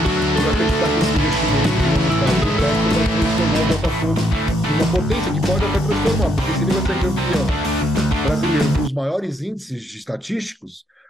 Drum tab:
CC |xxxxxxxx|xxxxxxxx|xxxxxx--|--------|
HH |--------|--------|--------|o-o-o-o-|
SD |--o---o-|--o---o-|--o---oo|--o---o-|
BD |o--oo--o|---oo--o|o--oo---|o--oo--o|

CC |--------|--------|--------|
HH |o-o-o-o-|o-o-o-o-|o-o-o-o-|
SD |--o---o-|--o---o-|--o---o-|
BD |o--oo--o|o--oo--o|---oo--o|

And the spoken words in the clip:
Por acreditar que esse investimento de longo prazo do Textor vai transformar o Botafogo numa potência que pode até transformar, porque se ele vai ser campeão brasileiro com os maiores índices estatísticos,